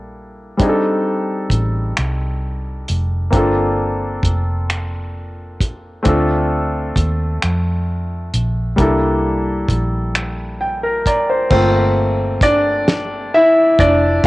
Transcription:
Already playing: A#1 G3 A#3 D4 E4 A4
0.57 F1 G3 C4 D4 D#4, kick, closed hi-hat
0.63 G#4
0.69 A4
1.50 A1, kick, closed hi-hat
1.97 C2, finger snap, closed hi-hat
2.88 F1, closed hi-hat
3.30 G1 A#3 C4 D4, kick, closed hi-hat
3.35 F4 A4
4.23 F1, kick, closed hi-hat
4.70 finger snap, closed hi-hat
5.60 kick, closed hi-hat
6.03 D2 A3 C4 D4 F4, kick, closed hi-hat
6.09 A4
6.96 D#2, kick, closed hi-hat
7.42 F2, finger snap, closed hi-hat
8.34 A#1, closed hi-hat
8.76 C2 G3 A#3 D4 E4, kick, closed hi-hat
8.82 A4
9.69 A#1, kick, closed hi-hat
10.15 finger snap, closed hi-hat
10.61 G5
10.83 A#4
11.06 D5 A#5, kick, closed hi-hat
11.30 C5
11.50 G1 A3 A#3 C4 F4 C5, kick, crash
12.41 D4 D5, kick, closed hi-hat
12.88 snare, closed hi-hat
13.34 E4 E5
13.79 F1 D4 D5, kick, closed hi-hat

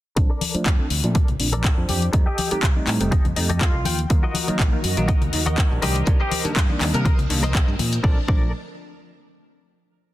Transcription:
0.16 A#1 F3 A3 C4 D4, muted clean electric guitar stroke, kick, closed hi-hat
0.30 A4 A#4 D5
0.41 open hi-hat, high conga
0.54 F3 A3 C4 D4, muted fingered electric bass stroke, closed hi-hat, maracas
0.66 F2, kick, clap, closed hi-hat
0.79 F3 A3 C4 D4, muted clean electric guitar stroke, high conga, maracas
0.90 D2, open hi-hat
1.04 A#2 F3 A3 C4 D4, closed hi-hat, maracas
1.15 A4 A#4 D5, kick, closed hi-hat, high conga, maracas
1.28 A#1, closed hi-hat, low conga, maracas
1.39 A#1 F3 A3 C4 D4, muted clean electric guitar stroke, open hi-hat
1.52 A4 A#4 D5, closed hi-hat, high conga, maracas
1.64 kick, clap, closed hi-hat
1.77 F2 F3 C4 D4
1.89 F2 G4, open hi-hat, high conga
2.02 closed hi-hat, maracas
2.13 F2 G3 A3 C4 D#4, muted clean electric guitar stroke, kick, closed hi-hat
2.26 G4 A4 D#5
2.38 open hi-hat, high conga
2.51 G3 A3 C4 D#4 G4, muted fingered electric bass stroke, closed hi-hat, maracas
2.63 C2, kick, clap, closed hi-hat
2.75 G3 A3 C4 D#4, muted clean electric guitar stroke, high conga, maracas
2.87 A2, clap, open hi-hat
3.00 F1 G3 A3 C4 D#4, closed hi-hat, maracas
3.11 G4 A4 D#5, kick, closed hi-hat, high conga, maracas
3.25 F2, closed hi-hat, low conga, maracas
3.36 F2 G3 A3 C4 D#4 D#5, muted clean electric guitar stroke, open hi-hat
3.49 G4 A4 D#5, closed hi-hat, high conga, maracas
3.61 F4 F5, kick, clap, closed hi-hat
3.74 C2, maracas
3.85 D#2 G5, open hi-hat, high conga
3.99 closed hi-hat, maracas
4.10 D#2 D#3 F#3 A#3 D#4 F#4 A#4, muted clean electric guitar stroke, kick, closed hi-hat
4.23 F#4 A#4 D#5, maracas
4.34 open hi-hat, high conga
4.47 D#3 F#3 A#3 D#4, muted fingered electric bass stroke, closed hi-hat, maracas
4.59 A#1, kick, clap, closed hi-hat
4.72 D#3 F#3 A#3 D#4, muted clean electric guitar stroke, high conga, maracas
4.84 F#2, open hi-hat
4.97 A#1 D#3 F#3 A#3 D#4, closed hi-hat, maracas
5.08 F#4 A#4 D#5, kick, closed hi-hat, high conga, maracas
5.21 D#2, closed hi-hat, low conga, maracas
5.33 D#2 D#3 F#3 A#3 D#4, muted clean electric guitar stroke, open hi-hat
5.46 F#4 A#4 D#5, closed hi-hat, high conga, maracas
5.58 kick, clap, closed hi-hat, maracas
5.70 A#1 D#3 G3 A#3 D4, maracas
5.82 C2 C4 G4 A#4 C5 D#5, open hi-hat, high conga
5.94 closed hi-hat, maracas
6.06 C2 D#3 G3 A#3 D4, kick, closed hi-hat, maracas
6.20 G4 A#4 C5 D#5, maracas
6.31 open hi-hat, high conga
6.44 D#3 G3 A#3 D4, muted fingered electric bass stroke, closed hi-hat, maracas
6.56 G2, kick, clap, closed hi-hat, maracas
6.69 D#3 G3 A#3 D4, muted clean electric guitar stroke, high conga, maracas
6.81 D#2, clap, open hi-hat
6.94 C3 D#3 G3 A#3 D4 A#4, closed hi-hat, maracas
7.05 A#4 C5 D#5, kick, closed hi-hat, high conga, maracas
7.18 C2, closed hi-hat, low conga, maracas
7.30 C2 D#3 G3 A#3 D4, muted clean electric guitar stroke, open hi-hat
7.42 A#4 C5 D#5, closed hi-hat, high conga, maracas
7.55 kick, clap, closed hi-hat, maracas
7.68 G2, maracas
7.79 A#2, open hi-hat, high conga
7.92 closed hi-hat, maracas
8.03 A#1 F3 A3 C4 D4 A4 A#4 D5 A5, kick
8.27 A#1 F3 A3 C4 D4 A4 A#4 D5, kick

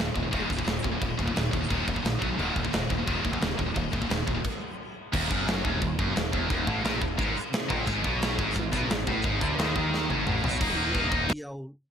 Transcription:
Already playing: D#2 A#2
0.14 D#1 D#2 A#2, kick, crash
0.23 D#2 A#2
0.31 D#1 D#2 A#2 D#3, kick, crash
0.48 D#1 D#2 A#2, kick, crash
0.57 D#2 A#2, kick
0.65 D#1 D#2 A#2, snare, crash
0.83 D#1 D#2 A#2, kick, crash
0.92 D#2 A#2
1.00 D#1 D#2 A#2, kick, crash
1.18 D#1 D#2 A#2, kick, crash
1.26 D#2 A#2, kick
1.35 D#1 D#2 A#2, snare, crash
1.51 D#1 D#2 A#2, kick, crash
1.61 D#2 A#2
1.69 D#1 D#2 A#2 D#3, kick, crash
1.86 D#1 D#2 A#2, kick, crash
1.94 D#2 A#2, kick
2.03 A#1 D#2 A#2, snare, crash
2.20 B1 B2 F#3 B3, kick, crash
2.29 B2 F#3
2.38 D#1 D#2 A#2 D#3, crash
2.54 D#1 D#2 A#2, kick, crash
2.63 D#2 A#2, kick
2.71 D#1 D#2 A#2, snare, crash
2.89 D#1 D#2 A#2, kick, crash
2.98 D#2 A#2
3.06 D#1 D#2 A#2 D#3, kick, crash
3.23 D#1 D#2 A#2, kick, crash
3.32 D#2 A#2, kick
3.41 D#1 D#2 A#2, snare, crash
3.57 D#1 D#2 A#2, kick, crash
3.66 D#2 A#2
3.74 D#1 D#2 A#2, kick, crash
3.92 D#1 D#2 A#2, kick, crash
4.01 D#2 A#2, kick
4.09 D#1 D#2 A#2, snare, crash
4.27 D#1 D#2 A#2, kick, crash
4.35 D#2 A#2
4.44 kick, crash
5.13 D#1 D#2, kick, crash
5.31 F#1 F#2, kick
5.48 snare, crash
5.64 D#1 D#2, kick
5.82 D#1 D#2, kick, crash
5.99 F#1 F#2, kick
6.16 D#1 D#2, snare, crash
6.33 E1 E2, kick
6.50 D#1 D#2, kick, crash
6.67 A1 A2, kick
6.84 A#1 A#2, snare, crash
7.01 D#1 D#2, kick
7.18 G#1 G#2, kick, crash
7.53 snare, crash
7.69 A#1 A#2, kick
7.86 G#1 G#2, kick, crash
8.03 B1 B2, kick
8.22 snare, crash
8.38 G#1 G#2, kick
8.55 G#1 G#2, kick, crash
8.72 B1 B2, kick
8.90 G#1 G#2, snare, crash
9.07 A1 A2, kick
9.24 G#1 G#2, kick, crash
9.41 D2 D3, kick
9.59 D#2 D#3, snare, crash
9.76 D#2 D#3, kick
9.94 snare
10.10 G#1 G#2, high tom
10.26 A1 A2, mid tom
10.44 B1 B2, floor tom
10.61 D#1 A#3 D#4, kick, crash, china
10.68 A#3 D#4
10.77 D#1 A#3 D#4
10.85 A#3 D#4
10.92 D#1 A#3 D#4, kick, china
11.01 A#3 D#4
11.08 D#1 A#3 D#4, kick
11.16 A#3 D#4
11.24 A#3 D#4
11.29 D#1, snare, china

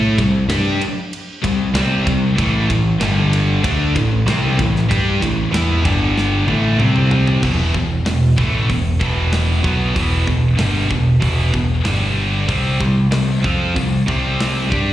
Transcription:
Already playing: A2 A3 E4 A4
0.18 C2 C3 G3, kick, ride
0.49 G2 G3 D4 G4, snare, ride
0.81 ride
1.13 ride
1.42 C2 C3 G3, kick, ride
1.74 C2 C3 G3 C4, snare, ride
2.07 C2 C3 G3, kick, ride
2.38 A1 A2 E3 A3, kick, ride
2.70 A1 A2 E3, kick, ride
3.00 G1 G2 D3 G3, snare, ride
3.33 ride
3.63 D2 D3 A3 D4, kick, ride
3.95 A1 A2 E3, kick, ride
4.26 C2 C3 G3 C4, snare, ride
4.58 A1 A2 E3, kick, ride
4.76 snare
4.89 G2 G3 D4 G4, kick, ride
5.22 A1 A2 E3, kick, ride
5.52 E2 E3 B3 E4, snare, ride
5.84 G1 G2 D3 G3, kick, ride
6.17 snare
6.47 A1 A2 E3 A3, high tom
6.79 C2 C3 G3 C4, mid tom
6.96 mid tom
7.11 floor tom
7.27 floor tom
7.42 E1 E2 B2 E3, kick, crash
7.74 E1 E2 B2, kick
8.05 E1 E2 B2, snare, open hi-hat
8.37 A1 A2 E3 A3, kick
8.68 E1 E2 B2, kick, open hi-hat
9.00 E1 E2 B2 E3, kick
9.33 snare, open hi-hat
9.62 B1 B2 F#3 B3, kick
9.94 E1 E2 B2 E3, kick, open hi-hat
10.27 E1 E2 B2, kick
10.57 G1 G2 D3 G3, snare, open hi-hat
10.90 E1 E2 B2, kick
11.21 E1 E2 B2 E3, kick, open hi-hat
11.53 E2 B2, kick
11.83 G1 G2 D3 G3, snare, open hi-hat
12.48 C2 C3 G3 C4, kick, open hi-hat
12.79 C2 C3 G3, kick
13.12 C2 C3 G3, snare, open hi-hat
13.43 F2 F3 C4 F4, kick
13.76 C2 C3 G3, kick, open hi-hat
14.07 C2 C3 G3 C4, kick
14.40 snare, open hi-hat
14.71 G2 G3 D4 G4, kick

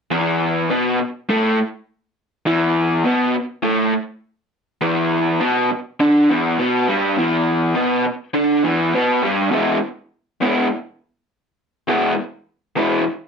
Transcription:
0.11 E2 E3
0.70 B2 B3
0.99 muted overdriven electric guitar stroke
1.29 A2 A3
2.46 E2 E3
3.04 B2 B3
3.36 muted overdriven electric guitar stroke
3.63 A2 A3
4.81 E2 E3
5.40 B2 B3
5.71 muted overdriven electric guitar stroke
6.00 D3 D4
6.29 E2 E3
6.58 B2 B3
6.88 G2 G3
7.18 E2 E3
7.75 B2 B3
8.06 muted overdriven electric guitar stroke
8.34 D3 D4
8.63 E2 E3
8.93 B2 B3
9.22 G2 G3
9.51 E2 B2 E3 G#3 B3 E4
10.41 E2 B2 E3 G#3 B3 E4
11.88 E2 B2 E3 G#3 B3 E4
12.76 E2 B2 E3 G#3 B3 E4

